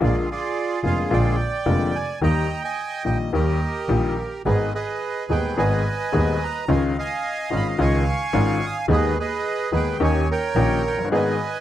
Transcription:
0.00 A#1 A#2 D3 G#3 A#3 F4 G#4
0.04 D5
0.31 F4 G#4 D5
0.83 F1 F2 D3 G#3 A#3 F4 F5
1.10 A#1 A#2 D3 G#3 A#3 F4 D5 G5
1.66 F1 F2 D3 G#3 A#3 F4
1.95 G#5
2.21 D#2 D#3 G3 A#3 G4 D#5 G5 A#5
2.64 D#5 G#5
3.05 A#1 A#2 D#3 G3 A#3 G4 G5
3.33 D#2 D#3 G3 A#3 G4 A#4 D#5
3.89 A#1 A#2 D#3 G3 A#3 G4
4.45 G#1 G#2 D#3 G#3 B3 D#4 G#4 B4 D#5
4.75 G#4 B4 D#5
5.30 D#1 D#2 D#3 G#3 B3 D#4 G#4 G5
5.57 G#1 G#2 D#3 G#3 B3 D#4 G#4 B4 D#5 G#5
6.12 D#1 D#2 D#3 G#3 B3 D#4 G#4
6.44 A#5
6.68 C#2 C#3 D#3 G#3 C#4 D#4 F4 D#5 F5 G#5
6.98 D#5 F5 G#5
7.50 G#1 G#2 D#3 G#3 C#4 D#4 F4
7.56 B5
7.78 C#2 C#3 D#3 G#3 C#4 D#4 F4 F5 G#5
7.83 C#6
8.33 G#1 G#2 D#3 G#3 C#4 D#4 F4
8.66 D#6
8.88 D#2 D#3 G#3 B3 D#4 G#4 B4
8.93 D#5
9.20 G#4 B4 D#5
9.72 D#2 D#3 G#3 B3 D#4 G#4
9.76 G5
10.00 D#2 D#3 A#3 C#4 D#4 G4 C#5
10.04 G#5
10.31 A#4 C#5 G5
10.55 A#1 A#2 D#3 A#3 C#4 D#4 G4
10.87 F1 G5
10.98 F#1
11.05 G1
11.11 G#1 G#2 D#3 G#3 B3 D#4 G#4 B4 D#5 G#5

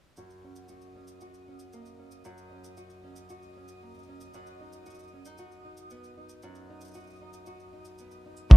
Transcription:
0.17 F#2 F#4 D#5 D#6, shaker
0.30 shaker
0.44 C#4
0.56 shaker
0.68 F#4, shaker
0.81 shaker
0.96 C#4
1.08 shaker
1.21 F#4, shaker
1.34 shaker
1.48 C#4
1.59 shaker
1.73 A#3, shaker
1.86 shaker
1.99 C#4
2.11 shaker
2.25 F#2 F#4, shaker
2.38 shaker
2.51 C#4
2.64 shaker
2.77 F#4, shaker
2.90 shaker
3.04 C#4
3.16 shaker
3.29 F#4, shaker
3.43 shaker
3.57 C#4
3.68 shaker
3.82 A#3
3.94 shaker
3.99 shaker
4.03 shaker
4.08 C#4
4.21 shaker
4.34 F#2 F#4, shaker
4.47 shaker
4.61 D#4
4.73 shaker
4.86 F#4, shaker
4.90 shaker
4.94 shaker
4.99 shaker
5.03 shaker
5.08 shaker
5.13 C#4
5.25 D#4, shaker
5.38 F#4, shaker
5.52 shaker
5.65 D#4
5.77 shaker
5.90 B3, shaker
6.04 shaker
6.17 D#4
6.29 shaker
6.42 F#2 F#4, shaker
6.55 shaker
6.70 D#4
6.81 shaker
6.85 shaker
6.88 shaker
6.91 shaker
6.94 F#4, shaker
6.97 shaker
7.04 shaker
7.07 shaker
7.10 shaker
7.13 shaker
7.16 shaker
7.18 D#4, shaker
7.33 shaker
7.46 F#4, shaker
7.60 shaker
7.73 D#4
7.85 shaker
7.98 B3, shaker
8.11 shaker
8.26 D#4
8.37 shaker
8.50 F#2, kick, shaker

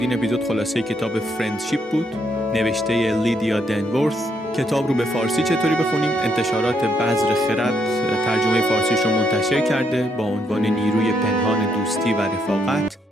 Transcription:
Already playing: A2 C#4 E4 A4 C#5
0.22 E4 C#5
0.49 A4
0.74 E4 F#4 B4 F#5
0.96 A4
1.20 A3 A4
1.44 E4
1.68 A4 B4
1.90 A3
2.12 C#2 E4 C#5 E5
2.36 A4
2.60 E4
2.83 A4
3.04 E4 B4
3.27 A4
3.50 D4 E4 D5
3.74 A4
3.96 A3 E4 A4 E5
4.20 E4
4.44 G#4 A4
4.54 F#4
4.63 A3 E4
4.72 D4
4.81 E4
4.90 A#2 F#4 F#5
5.11 F#4
5.34 C#5
5.57 F#4
5.80 E4 F#4
6.02 C#5
6.25 E4 A#4
6.49 F#4
6.72 C#4 G#4 C#5 G#5
6.96 E4
7.19 F#4
7.41 C#4
7.63 A2 F#4 B4 F#5
7.88 F#4
8.12 A4 B4
8.36 F#4
8.59 D#4 C#5
8.82 B4
9.07 D#4
9.31 F#4
9.54 B3 D#4 B4 D#5
9.77 D#4
10.00 F#4
10.27 B3
10.49 G#2 B3 G#4 B4
10.74 G#4
10.97 A#4 B4
11.22 G#4
11.46 E4 G#4
11.71 B4
11.95 E4 E5
12.22 G#4
12.45 G2 D4 A4 D5
12.73 F4

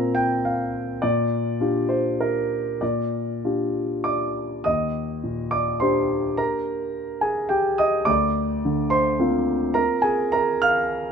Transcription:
Already playing: A#2 C4 F4 A#4 A#5
0.15 G5
0.45 F5
1.02 A#2 D5
1.60 D4 F4 G4
1.89 C5
2.21 A#4
2.81 A#2 D5
3.44 D4 F4 G4
4.04 D5 D6
4.64 D#2 D#5 D#6
5.24 A#2
5.51 D5 D6
5.80 A#3 D4 G4 C5 C6
6.37 A#4 A#5
7.21 G#4 G#5
7.49 G4 G5
7.78 D#5 D#6
8.05 D2 D5 D6
8.65 D3
8.90 C5 C6
9.19 A#3 C4 F4
9.74 A#4 A#5
10.02 G#4 G#5
10.32 A#4 A#5
10.62 F5 F6

